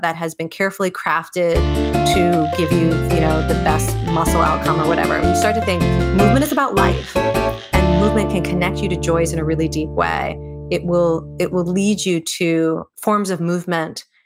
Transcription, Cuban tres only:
0, 0, Header, 1, 2, 480
1, 0, Start_track
1, 0, Key_signature, -1, "minor"
1, 0, Tempo, 385604
1, 1936, Time_signature, 4, 2, 24, 8
1, 17188, End_track
2, 0, Start_track
2, 0, Title_t, "Cuban tres"
2, 0, Program_c, 0, 25
2, 1941, Note_on_c, 0, 62, 61
2, 2405, Note_off_c, 0, 62, 0
2, 2416, Note_on_c, 0, 65, 60
2, 2650, Note_off_c, 0, 65, 0
2, 2664, Note_on_c, 0, 77, 68
2, 3127, Note_off_c, 0, 77, 0
2, 3144, Note_on_c, 0, 72, 70
2, 3608, Note_off_c, 0, 72, 0
2, 3626, Note_on_c, 0, 77, 69
2, 4089, Note_off_c, 0, 77, 0
2, 4109, Note_on_c, 0, 77, 67
2, 4572, Note_off_c, 0, 77, 0
2, 4588, Note_on_c, 0, 67, 72
2, 5051, Note_off_c, 0, 67, 0
2, 5071, Note_on_c, 0, 69, 77
2, 5534, Note_off_c, 0, 69, 0
2, 5551, Note_on_c, 0, 62, 75
2, 5781, Note_off_c, 0, 62, 0
2, 5797, Note_on_c, 0, 62, 68
2, 6257, Note_off_c, 0, 62, 0
2, 6282, Note_on_c, 0, 65, 63
2, 6507, Note_off_c, 0, 65, 0
2, 6520, Note_on_c, 0, 77, 72
2, 6979, Note_off_c, 0, 77, 0
2, 6995, Note_on_c, 0, 72, 71
2, 7457, Note_off_c, 0, 72, 0
2, 7471, Note_on_c, 0, 77, 64
2, 7702, Note_off_c, 0, 77, 0
2, 7704, Note_on_c, 0, 65, 84
2, 7710, Note_on_c, 0, 67, 82
2, 7717, Note_on_c, 0, 72, 73
2, 7861, Note_off_c, 0, 65, 0
2, 7861, Note_off_c, 0, 72, 0
2, 7862, Note_off_c, 0, 67, 0
2, 8424, Note_on_c, 0, 72, 88
2, 8429, Note_on_c, 0, 67, 92
2, 8437, Note_on_c, 0, 65, 85
2, 8581, Note_off_c, 0, 67, 0
2, 8581, Note_off_c, 0, 72, 0
2, 8583, Note_off_c, 0, 65, 0
2, 8910, Note_on_c, 0, 73, 108
2, 8912, Note_on_c, 0, 69, 94
2, 8918, Note_on_c, 0, 67, 89
2, 9063, Note_off_c, 0, 67, 0
2, 9063, Note_off_c, 0, 69, 0
2, 9064, Note_off_c, 0, 73, 0
2, 9143, Note_on_c, 0, 67, 90
2, 9150, Note_on_c, 0, 69, 87
2, 9157, Note_on_c, 0, 73, 70
2, 9300, Note_off_c, 0, 67, 0
2, 9302, Note_off_c, 0, 69, 0
2, 9302, Note_off_c, 0, 73, 0
2, 9623, Note_on_c, 0, 62, 71
2, 9627, Note_on_c, 0, 69, 62
2, 9639, Note_on_c, 0, 74, 65
2, 14901, Note_off_c, 0, 62, 0
2, 14907, Note_off_c, 0, 69, 0
2, 14911, Note_off_c, 0, 74, 0
2, 17188, End_track
0, 0, End_of_file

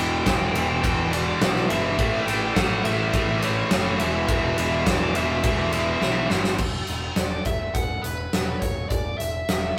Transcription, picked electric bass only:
0, 0, Header, 1, 2, 480
1, 0, Start_track
1, 0, Tempo, 577478
1, 1651, Time_signature, 4, 2, 24, 8
1, 8134, End_track
2, 0, Start_track
2, 0, Title_t, "Picked electric bass"
2, 0, Program_c, 0, 34
2, 0, Note_on_c, 0, 28, 92
2, 179, Note_off_c, 0, 28, 0
2, 215, Note_on_c, 0, 28, 92
2, 417, Note_off_c, 0, 28, 0
2, 453, Note_on_c, 0, 28, 93
2, 656, Note_off_c, 0, 28, 0
2, 694, Note_on_c, 0, 28, 91
2, 1099, Note_off_c, 0, 28, 0
2, 1175, Note_on_c, 0, 35, 91
2, 1376, Note_off_c, 0, 35, 0
2, 1414, Note_on_c, 0, 31, 94
2, 1615, Note_off_c, 0, 31, 0
2, 1650, Note_on_c, 0, 33, 101
2, 1853, Note_off_c, 0, 33, 0
2, 1891, Note_on_c, 0, 33, 91
2, 2093, Note_off_c, 0, 33, 0
2, 2131, Note_on_c, 0, 33, 87
2, 2333, Note_off_c, 0, 33, 0
2, 2364, Note_on_c, 0, 33, 91
2, 2569, Note_off_c, 0, 33, 0
2, 2606, Note_on_c, 0, 33, 89
2, 3012, Note_off_c, 0, 33, 0
2, 3091, Note_on_c, 0, 30, 94
2, 3292, Note_off_c, 0, 30, 0
2, 3325, Note_on_c, 0, 28, 88
2, 3529, Note_off_c, 0, 28, 0
2, 3560, Note_on_c, 0, 28, 104
2, 3766, Note_off_c, 0, 28, 0
2, 3808, Note_on_c, 0, 28, 90
2, 4010, Note_off_c, 0, 28, 0
2, 4040, Note_on_c, 0, 28, 85
2, 4245, Note_off_c, 0, 28, 0
2, 4279, Note_on_c, 0, 28, 87
2, 4484, Note_off_c, 0, 28, 0
2, 4521, Note_on_c, 0, 28, 93
2, 4929, Note_off_c, 0, 28, 0
2, 5001, Note_on_c, 0, 35, 97
2, 5206, Note_off_c, 0, 35, 0
2, 5243, Note_on_c, 0, 31, 91
2, 5447, Note_off_c, 0, 31, 0
2, 5478, Note_on_c, 0, 28, 83
2, 5659, Note_off_c, 0, 28, 0
2, 5717, Note_on_c, 0, 28, 76
2, 5898, Note_off_c, 0, 28, 0
2, 5956, Note_on_c, 0, 28, 74
2, 6138, Note_off_c, 0, 28, 0
2, 6198, Note_on_c, 0, 28, 82
2, 6379, Note_off_c, 0, 28, 0
2, 6440, Note_on_c, 0, 28, 84
2, 6620, Note_off_c, 0, 28, 0
2, 6684, Note_on_c, 0, 28, 86
2, 6863, Note_off_c, 0, 28, 0
2, 6928, Note_on_c, 0, 28, 81
2, 7105, Note_off_c, 0, 28, 0
2, 7163, Note_on_c, 0, 28, 82
2, 7343, Note_off_c, 0, 28, 0
2, 7404, Note_on_c, 0, 28, 82
2, 7583, Note_off_c, 0, 28, 0
2, 7647, Note_on_c, 0, 28, 79
2, 7826, Note_off_c, 0, 28, 0
2, 7891, Note_on_c, 0, 28, 83
2, 8069, Note_off_c, 0, 28, 0
2, 8134, End_track
0, 0, End_of_file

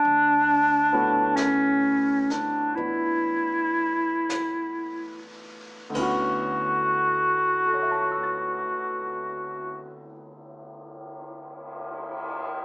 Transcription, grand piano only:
0, 0, Header, 1, 2, 480
1, 0, Start_track
1, 0, Key_signature, 2, "major"
1, 0, Tempo, 1321586
1, 19, Time_signature, 4, 2, 24, 8
1, 499, Tempo, 1408451
1, 979, Tempo, 1518987
1, 1459, Tempo, 1643836
1, 1939, Tempo, 1690141
1, 3842, End_track
2, 0, Start_track
2, 0, Title_t, "Grand piano"
2, 0, Program_c, 0, 0
2, 0, Control_c, 0, 64, 127
2, 336, Note_on_c, 0, 57, 52
2, 336, Note_on_c, 0, 59, 48
2, 338, Note_on_c, 0, 73, 47
2, 340, Note_on_c, 0, 64, 49
2, 340, Note_on_c, 0, 66, 56
2, 969, Note_off_c, 0, 59, 0
2, 974, Note_on_c, 0, 59, 37
2, 977, Note_off_c, 0, 64, 0
2, 979, Note_on_c, 0, 62, 33
2, 982, Note_on_c, 0, 64, 38
2, 1925, Note_on_c, 0, 38, 55
2, 1931, Note_on_c, 0, 50, 51
2, 1935, Note_off_c, 0, 59, 0
2, 1936, Note_off_c, 0, 57, 0
2, 1937, Note_off_c, 0, 73, 0
2, 1938, Note_off_c, 0, 62, 0
2, 1938, Note_off_c, 0, 66, 0
2, 1939, Note_off_c, 0, 64, 0
2, 1940, Note_on_c, 0, 59, 53
2, 1941, Control_c, 0, 64, 0
2, 1945, Note_on_c, 0, 61, 49
2, 1951, Note_on_c, 0, 64, 50
2, 1958, Note_on_c, 0, 66, 61
2, 1994, Control_c, 0, 64, 127
2, 2425, Note_on_c, 0, 69, 37
2, 2447, Note_on_c, 0, 73, 37
2, 2472, Note_on_c, 0, 76, 34
2, 2497, Note_on_c, 0, 81, 34
2, 2524, Note_on_c, 0, 85, 31
2, 2556, Note_on_c, 0, 88, 29
2, 2588, Note_on_c, 0, 93, 29
2, 3094, Note_off_c, 0, 38, 0
2, 3101, Note_off_c, 0, 50, 0
2, 3109, Note_off_c, 0, 59, 0
2, 3114, Note_off_c, 0, 61, 0
2, 3120, Note_off_c, 0, 64, 0
2, 3127, Note_off_c, 0, 66, 0
2, 3584, Note_off_c, 0, 69, 0
2, 3605, Note_off_c, 0, 73, 0
2, 3630, Note_off_c, 0, 76, 0
2, 3655, Note_off_c, 0, 81, 0
2, 3683, Note_off_c, 0, 85, 0
2, 3714, Note_off_c, 0, 88, 0
2, 3746, Note_off_c, 0, 93, 0
2, 3842, End_track
0, 0, End_of_file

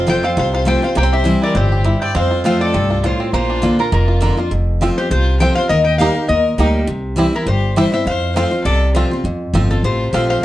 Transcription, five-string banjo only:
0, 0, Header, 1, 2, 480
1, 0, Start_track
1, 0, Tempo, 295567
1, 1572, Time_signature, 4, 2, 24, 8
1, 16959, End_track
2, 0, Start_track
2, 0, Title_t, "Five-string banjo"
2, 0, Program_c, 0, 105
2, 129, Note_on_c, 0, 65, 59
2, 383, Note_on_c, 0, 60, 69
2, 593, Note_off_c, 0, 65, 0
2, 612, Note_on_c, 0, 65, 64
2, 853, Note_off_c, 0, 65, 0
2, 873, Note_on_c, 0, 65, 55
2, 1068, Note_off_c, 0, 65, 0
2, 1088, Note_on_c, 0, 65, 54
2, 1330, Note_off_c, 0, 65, 0
2, 1350, Note_on_c, 0, 65, 57
2, 1569, Note_off_c, 0, 60, 0
2, 1572, Note_off_c, 0, 65, 0
2, 1575, Note_on_c, 0, 58, 78
2, 1673, Note_off_c, 0, 58, 0
2, 1673, Note_on_c, 0, 60, 72
2, 1830, Note_on_c, 0, 67, 61
2, 2031, Note_off_c, 0, 60, 0
2, 2050, Note_on_c, 0, 60, 62
2, 2304, Note_on_c, 0, 64, 53
2, 2489, Note_off_c, 0, 67, 0
2, 2516, Note_off_c, 0, 60, 0
2, 2536, Note_on_c, 0, 60, 63
2, 2795, Note_on_c, 0, 67, 60
2, 2966, Note_off_c, 0, 64, 0
2, 3009, Note_on_c, 0, 64, 58
2, 3224, Note_off_c, 0, 60, 0
2, 3278, Note_on_c, 0, 60, 61
2, 3452, Note_off_c, 0, 67, 0
2, 3468, Note_off_c, 0, 60, 0
2, 3488, Note_on_c, 0, 60, 76
2, 3493, Note_off_c, 0, 64, 0
2, 3750, Note_on_c, 0, 65, 60
2, 3960, Note_off_c, 0, 60, 0
2, 3980, Note_on_c, 0, 60, 60
2, 4239, Note_off_c, 0, 65, 0
2, 4239, Note_on_c, 0, 65, 53
2, 4433, Note_off_c, 0, 60, 0
2, 4452, Note_on_c, 0, 60, 62
2, 4716, Note_off_c, 0, 65, 0
2, 4716, Note_on_c, 0, 65, 59
2, 4929, Note_off_c, 0, 65, 0
2, 4929, Note_on_c, 0, 65, 58
2, 5143, Note_off_c, 0, 60, 0
2, 5197, Note_on_c, 0, 60, 59
2, 5408, Note_off_c, 0, 60, 0
2, 5414, Note_on_c, 0, 58, 75
2, 5673, Note_off_c, 0, 65, 0
2, 5680, Note_on_c, 0, 62, 58
2, 5901, Note_on_c, 0, 65, 62
2, 6104, Note_off_c, 0, 58, 0
2, 6168, Note_on_c, 0, 70, 55
2, 6336, Note_off_c, 0, 62, 0
2, 6375, Note_on_c, 0, 58, 61
2, 6588, Note_off_c, 0, 65, 0
2, 6627, Note_on_c, 0, 65, 56
2, 6820, Note_off_c, 0, 70, 0
2, 6831, Note_off_c, 0, 58, 0
2, 6851, Note_on_c, 0, 58, 67
2, 7101, Note_off_c, 0, 65, 0
2, 7120, Note_on_c, 0, 65, 57
2, 7335, Note_off_c, 0, 58, 0
2, 7340, Note_off_c, 0, 65, 0
2, 7824, Note_on_c, 0, 60, 70
2, 7835, Note_on_c, 0, 65, 69
2, 7867, Note_off_c, 0, 65, 0
2, 7937, Note_off_c, 0, 60, 0
2, 8795, Note_on_c, 0, 60, 61
2, 8803, Note_on_c, 0, 65, 60
2, 8835, Note_off_c, 0, 65, 0
2, 8901, Note_off_c, 0, 60, 0
2, 9765, Note_on_c, 0, 58, 70
2, 9770, Note_on_c, 0, 63, 69
2, 9781, Note_on_c, 0, 67, 66
2, 9865, Note_off_c, 0, 58, 0
2, 9870, Note_off_c, 0, 63, 0
2, 9870, Note_off_c, 0, 67, 0
2, 10710, Note_on_c, 0, 58, 67
2, 10718, Note_on_c, 0, 63, 62
2, 10720, Note_on_c, 0, 67, 65
2, 10818, Note_off_c, 0, 58, 0
2, 10820, Note_off_c, 0, 63, 0
2, 10822, Note_off_c, 0, 67, 0
2, 11664, Note_on_c, 0, 60, 65
2, 11672, Note_on_c, 0, 64, 65
2, 11678, Note_on_c, 0, 67, 66
2, 11774, Note_off_c, 0, 60, 0
2, 11778, Note_off_c, 0, 67, 0
2, 11779, Note_off_c, 0, 64, 0
2, 12617, Note_on_c, 0, 60, 68
2, 12626, Note_on_c, 0, 67, 66
2, 12630, Note_on_c, 0, 64, 64
2, 12730, Note_off_c, 0, 60, 0
2, 12733, Note_off_c, 0, 64, 0
2, 12734, Note_off_c, 0, 67, 0
2, 13582, Note_on_c, 0, 60, 72
2, 13593, Note_on_c, 0, 65, 69
2, 13625, Note_off_c, 0, 65, 0
2, 13693, Note_off_c, 0, 60, 0
2, 14553, Note_on_c, 0, 60, 64
2, 14556, Note_on_c, 0, 65, 66
2, 14588, Note_off_c, 0, 65, 0
2, 14657, Note_off_c, 0, 60, 0
2, 15508, Note_on_c, 0, 60, 65
2, 15515, Note_on_c, 0, 65, 66
2, 15547, Note_off_c, 0, 65, 0
2, 15614, Note_off_c, 0, 60, 0
2, 16468, Note_on_c, 0, 60, 64
2, 16475, Note_on_c, 0, 65, 64
2, 16507, Note_off_c, 0, 65, 0
2, 16573, Note_off_c, 0, 60, 0
2, 16959, End_track
0, 0, End_of_file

